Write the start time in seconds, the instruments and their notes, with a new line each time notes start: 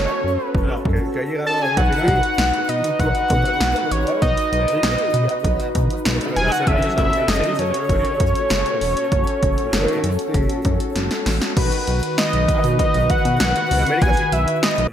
Already playing: analog polysynth C#4 F#4 A4, analog synth lead C#5
0.24 analog synth bass F#2
0.44 analog synth lead B4
0.55 analog synth bass F#1, kick
0.85 analog synth bass F#2, kick
1.46 analog synth lead A5
1.62 analog synth lead G#5
1.77 analog synth bass B1, analog polysynth D#4 F#4 B4, analog synth lead F#5, kick, closed hi-hat
1.93 closed hi-hat
2.08 analog synth bass B1, kick, closed hi-hat
2.23 closed hi-hat
2.38 analog synth bass B1, snare, closed hi-hat
2.54 closed hi-hat
2.69 analog synth bass B2, analog synth lead D#5, closed hi-hat
2.84 closed hi-hat
2.99 analog synth bass B1, analog synth lead F#5, kick, closed hi-hat
3.15 closed hi-hat
3.30 analog synth bass B2, kick, closed hi-hat
3.46 closed hi-hat
3.60 analog synth bass B1, snare, closed hi-hat
3.76 closed hi-hat
3.91 analog synth bass A1, analog synth lead C#5, closed hi-hat
4.07 closed hi-hat
4.22 analog synth bass B1, analog synth lead D#5, kick, closed hi-hat
4.37 closed hi-hat
4.52 analog synth bass B1, analog synth lead D#5, closed hi-hat
4.68 closed hi-hat
4.83 analog synth bass B1, snare, closed hi-hat
4.98 closed hi-hat
5.14 analog synth bass B2, closed hi-hat
5.29 closed hi-hat
5.44 analog synth bass B1, kick, closed hi-hat
5.60 closed hi-hat
5.75 analog synth bass B2, kick, closed hi-hat
5.90 closed hi-hat
6.05 analog synth bass B1, snare, closed hi-hat
6.21 closed hi-hat
6.36 analog synth bass E1, analog synth lead G#5, closed hi-hat
6.52 analog synth lead F#5, closed hi-hat
6.67 analog synth bass F#1, analog polysynth C#4 F#4 A4, analog synth lead E5, kick, closed hi-hat
6.82 closed hi-hat
6.98 analog synth bass F#1, analog synth lead E5, kick, closed hi-hat
7.13 closed hi-hat
7.28 analog synth bass F#1, analog synth lead D#5, snare, closed hi-hat
7.44 closed hi-hat
7.59 analog synth bass F#2, analog synth lead C#5, closed hi-hat
7.74 closed hi-hat
7.89 analog synth bass F#1, kick, closed hi-hat
8.05 closed hi-hat
8.20 analog synth bass F#2, kick, closed hi-hat
8.35 closed hi-hat
8.50 analog synth bass F#1, snare, closed hi-hat
8.66 closed hi-hat
8.81 analog synth bass E1, open hi-hat
8.97 closed hi-hat
9.12 analog synth bass F#1, kick, closed hi-hat
9.27 closed hi-hat
9.43 analog synth bass F#1, kick, closed hi-hat
9.58 closed hi-hat
9.73 analog synth bass F#1, snare, closed hi-hat
9.88 closed hi-hat
10.04 analog synth bass F#2, closed hi-hat
10.19 closed hi-hat
10.34 analog synth bass F#1, kick, closed hi-hat
10.49 closed hi-hat
10.65 analog synth bass F#2, kick, closed hi-hat
10.80 closed hi-hat
10.96 analog synth bass F#1, snare, closed hi-hat
11.11 snare, closed hi-hat
11.26 analog synth bass A1, snare, open hi-hat
11.41 snare, closed hi-hat
11.57 analog synth bass B1, analog polysynth D#3 F#4 B4, kick, closed hi-hat, crash
11.72 closed hi-hat
11.87 analog synth bass B1, closed hi-hat
12.03 closed hi-hat
12.18 analog synth lead D#5, snare, closed hi-hat
12.33 analog synth bass B1, closed hi-hat
12.48 kick, closed hi-hat
12.64 analog synth bass B2, closed hi-hat
12.79 analog synth lead D#5, kick, closed hi-hat
12.94 analog synth bass B1, closed hi-hat
13.10 analog synth lead F#5, kick, closed hi-hat
13.25 analog synth bass B2, closed hi-hat
13.40 analog synth bass B1, analog synth lead F#5, snare, closed hi-hat
13.56 closed hi-hat
13.71 analog synth bass C#2, open hi-hat
13.87 closed hi-hat
14.02 analog synth bass B1, analog synth lead G#5, kick, closed hi-hat
14.17 closed hi-hat
14.32 analog synth bass B1, analog synth lead E5, closed hi-hat
14.48 closed hi-hat
14.63 analog synth lead D#5, snare, closed hi-hat
14.78 analog synth bass B1, closed hi-hat